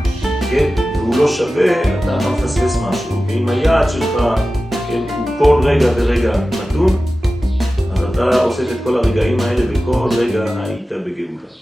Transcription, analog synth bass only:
X:1
M:5/4
L:1/8
Q:1/4=167
K:Fmix
V:1 name="Analog synth bass" clef=bass
F,, C,,2 F,, F,, F,,4- F,, | G,, G,,2 D,, F,, B,, z G,,3 | B,,, F,,2 B,,, B,,, B,,,4- B,,, | E,, E,,2 B,,, D,, G,, z E,,3 |
F,, C,,2 F,, F,, F,,4- F,, | G,, G,,2 D,, F,, B,, z G,,3 |]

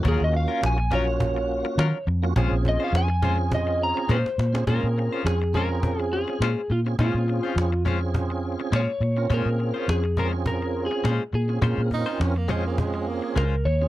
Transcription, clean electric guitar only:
X:1
M:4/4
L:1/16
Q:"Swing 16ths" 1/4=104
K:Bbm
V:1 name="Clean electric guitar"
[G,DFB] z2 [DFB] z2 [G,DFB] z4 z [G,DFB] z3 | [A,DFc] z2 [DFc] z2 [A,DFc] z4 z [A,DFc] z3 | [A,DFc] z2 [DFc] z2 [A,DFc] z4 z [A,DFc] z3 | [A,DFc] z2 [DFc] z2 [A,DFc] z4 z [A,DFc] z3 |
[A,DFc] z2 [DFc] z2 [A,DFc] z4 z [A,DFc] z3 | [A,DFc] z2 [DFc] z2 [A,DFc] z4 z [A,DFc] z3 |]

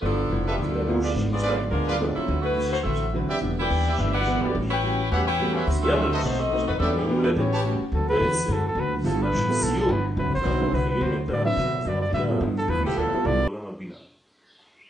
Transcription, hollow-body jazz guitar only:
X:1
M:4/4
L:1/8
Q:"Swing" 1/4=213
K:Dmix
V:1 name="Hollow-body jazz guitar"
[G,,=F,B,E] z [G,,F,B,E] z [G,,F,B,E] z [G,,F,B,E] z | [^G,,^E,B,D] z [G,,E,B,D] z [G,,E,B,D] z [G,,E,B,D] z | [D,CFB] z [D,CFB] z [D,CFB] z [D,CFB] z | [E,B,DG] z [E,B,DG] z [E,B,DG] z [E,B,DG] z |
[A,,G,^CF] z [A,,G,CF] z [A,,G,CF] z [A,,G,CF] z | [D,CFB] z [D,CFB] z [B,,A,C^D] z [B,,A,CD] z | [E,B,DG] z [E,B,DG] z [A,,G,^CF] z [A,,G,CF] z | [D,CFB] z [D,CFB] z [D,CFB] z [D,CFB] z |
[G,,=F,B,E] z [G,,F,B,E] z [G,,F,B,E] z [G,,F,B,E] z | [D,CFB] z [D,CFB] z [D,CFB] z [D,CFB] z | [D,CFB] z [D,CFB] z [D,CFB] z [D,CFB] z | [G,,=F,B,E] z [G,,F,B,E] z [G,,F,B,E] z [G,,F,B,E] z |]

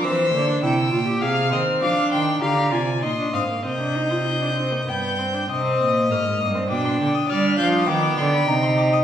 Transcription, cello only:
X:1
M:3/4
L:1/8
Q:1/4=100
K:Fm
V:1 name="Cello" clef=bass
=E, =D, C, B,, C, _E, | [K:Cm] F, E, D, C, B,, A,, | C,4 G,,2 | C, B,, A,, G,, =B,, D, |
G, F, E, D, C,2 |]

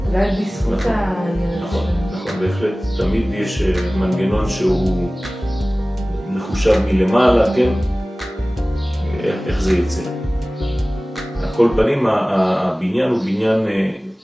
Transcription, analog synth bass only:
X:1
M:4/4
L:1/16
Q:1/4=81
K:Gphr
V:1 name="Analog synth bass" clef=bass
G,,,2 z A,,, G,,,2 z G,,, D,, D,,2 z G,, G,, z B,,, | C,,2 z D,, C,,2 z C,, G,,, G,,,2 z B,,, B,,, G,,,2- | G,,,2 z B,,, C,,2 z B,,, D,, D,,2 z B,,, B,,, D,,2- | D,,2 z C,, D,,2 z C,, ^A,,, A,,,2 z ^E,,, E,,, z E,,, |]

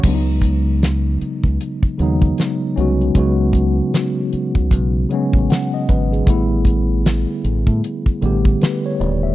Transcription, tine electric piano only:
X:1
M:4/4
L:1/16
Q:"Swing 16ths" 1/4=77
K:A
V:1 name="Tine electric piano"
z16 | z12 f ^d B G- | G z8 z3 B c d e |]
V:2 name="Tine electric piano" clef=bass
[C,F,G,B,D^D]6 z4 [C,F,G,B,D]4 [F,G,B,CF]2 | [C,F,G,B,F]6 z4 [C,F,G,B,C]4 z2 | [D,=G,A,B,E]6 z4 [D,G,A,B,=G]4 z2 |]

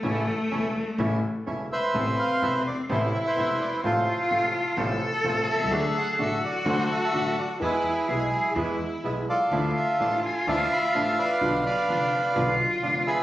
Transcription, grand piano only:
X:1
M:4/4
L:1/16
Q:1/4=127
K:A
V:1 name="Grand piano" clef=bass
[A,,,A,,C,E,A,E]2 z2 [E,,,E,,C,E,A,E]2 z2 [A,,,A,,C,E,A,E]2 z2 [E,,,E,,C,E,A,E]2 z2 | [K:Am] [A,,,A,,C,A,B,E]2 z2 [E,,,E,,C,A,B,E]2 z2 [A,,,A,,C,A,B,E]2 z2 [E,,,E,,C,A,B,E]2 z2 | [A,,,A,,C,F,A,F]2 z2 [A,,,A,,C,F,A,F]2 z2 [A,,,A,,C,F,A,F]2 z2 [A,,,A,,C,F,A,F]2 z/2 B,,,/2 C,,/2 ^C,,/2 | [D,,D,^F,A,^F]2 z2 [A,,,A,,D,F,A,F]2 z2 [D,,D,F,A,F]2 z2 [A,,,A,,D,F,A,F]2 z2 |
[E,,E,^G,B,^G]2 z2 [B,,,B,,E,G,B,G]2 z2 [E,,E,G,B,G]2 z2 [B,,,B,,E,G,B,G]2 z2 | [D,,D,E,A,DF]2 z2 [A,,,A,,E,A,DF]2 z2 [D,,D,E,A,DF]2 z2 [A,,,A,,E,A,DF]2 z2 | [B,,,B,,D,F,B,F]2 z2 [F,,,F,,D,F,B,F]2 z2 [B,,,B,,D,F,B,F]2 z2 [F,,,F,,D,F,B,F]2 z2 |]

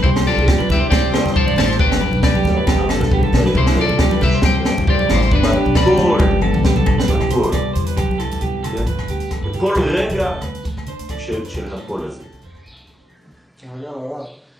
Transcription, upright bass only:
X:1
M:4/4
L:1/16
Q:"Swing 16ths" 1/4=135
K:C
V:1 name="Upright bass" clef=bass
C,,2 z C,,2 z C,, z C,2 z C,,2 z A,,,2 | G,,,2 z B,,,2 z D,, z G,,,3 B,,,3 B,,,2 | C,,2 z C,,2 z C,, z C,2 z C,,2 z A,,,2 | G,,,2 z B,,,2 z D,, z G,,,3 B,,,3 B,,,2 |
C,,2 z C,,2 z E,,2 z C,,3 C,,2 z A,,, | G,,,2 D,,2 z G,,2 z B,,,3 E,,,3 D,,2 | D,,2 z D,,2 z F,,2 z D,,3 D,,2 z C,, | F,,2 C,,2 z F,2 z A,,3 D,,3 C,,2 |]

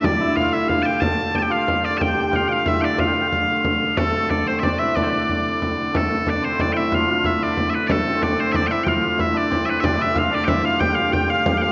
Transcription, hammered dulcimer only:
X:1
M:6/8
L:1/16
Q:3/8=123
K:Dm
V:1 name="Hammered dulcimer"
D2 E2 F2 E3/2 G/2 F2 G2 | A4 G G F6 | G2 G2 F2 F2 E2 D2 | F8- F2 z2 |
A,6 C2 D2 E2 | D8 z4 | A,4 D2 C3/2 E/2 D2 E2 | F2 F2 E2 D4 =B,2 |
A,2 C2 D2 C2 D2 E2 | F2 F2 E2 D2 C4 | D2 E2 F2 D2 E2 F2 | G2 F2 G2 F2 G2 F2 |]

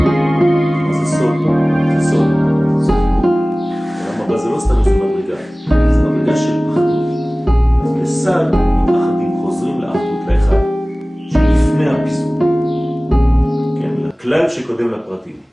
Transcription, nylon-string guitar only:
X:1
M:4/4
L:1/16
Q:"Swing 16ths" 1/4=85
K:Fm
V:1 name="Nylon-string guitar"
A2 F2 z2 E z8 z | A2 F6 A3 G2 z3 | E3 E3 F4 A6 | A2 F6 A3 G2 z3 |
E3 E3 F4 A6 |]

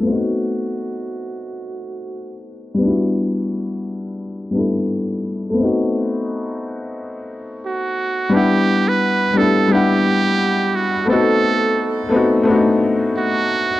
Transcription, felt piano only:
X:1
M:4/4
L:1/8
Q:"Swing 16ths" 1/4=87
K:Em
V:1 name="Felt piano"
[A,B,C^DF]8 | [G,B,DEF]4- [G,B,DEF] [G,B,DEA]3 | [A,B,C^DF]8 | [G,B,DEf]3 [G,B,DEG] [G,B,DEf]3 z |
[A,B,C^DF]3 [A,B,CDF] [A,B,C=D^DF]3 z |]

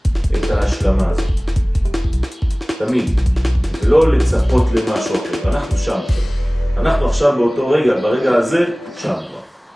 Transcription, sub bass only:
X:1
M:4/4
L:1/8
Q:"Swing 16ths" 1/4=159
K:Em
V:1 name="Sub bass" clef=bass
E,,,3 B,,, B,,, E,,,3 | E,,,3 B,,, z4 | B,,,3 F,,, F,,, B,,,3 | z8 |
E,,,6 z2 | z8 |]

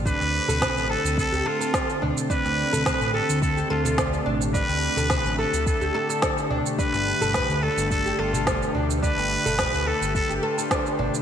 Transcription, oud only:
X:1
M:4/4
L:1/16
Q:1/4=107
K:Ddor
V:1 name="Oud"
D3 A c z A3 G A A d z D z | D3 A c z A3 G A A d z D z | D3 A c z A3 G A A d z D z | D3 A B z A3 G A A d z D z |
D3 A B z A3 G A A d z D z |]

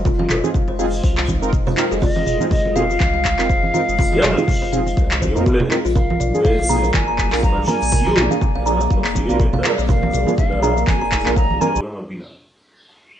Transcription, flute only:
X:1
M:4/4
L:1/8
Q:"Swing 16ths" 1/4=122
K:Fdor
V:1 name="Flute"
z8 | e2 e f4- f- | f6 z2 | f2 f2 a2 b a- |
a2 z6 | f2 f2 a2 b a |]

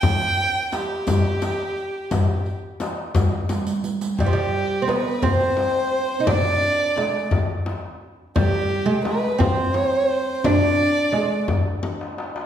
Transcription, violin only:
X:1
M:6/8
L:1/8
Q:3/8=58
K:none
V:1 name="Violin"
g2 G4- | G z4 z | G2 B c3 | d3 z3 |
G2 B c3 | d3 z3 |]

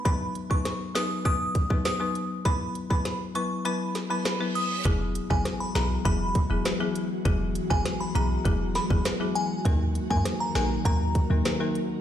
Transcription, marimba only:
X:1
M:4/4
L:1/16
Q:1/4=100
K:Fblyd
V:1 name="Marimba"
[^F,=B,^D=B]3 [F,B,DB] z2 [F,B,DB] z [F,B,DB] z2 [F,B,DB] z [F,B,DB] z2 | [^F,=B,=E=B]3 [F,B,EB] z2 [F,B,EB] z [F,B,EB] z2 [F,B,EB] z [F,B,EB] z2 | [^F,=B,=E^G]3 [F,B,EG] z2 [F,B,EG] z [F,B,EG] z2 [F,B,EG] z [F,B,EG] z2 | [^F,=B,=E^G]3 [F,B,EG] z2 [F,B,EG] z [F,B,EG] z2 [F,B,EG] z [F,B,EG] z2 |
[G,B,EB]3 [G,B,EB] z2 [G,B,EB] z [G,B,EB] z2 [G,B,EB] z [G,B,EB] z2 |]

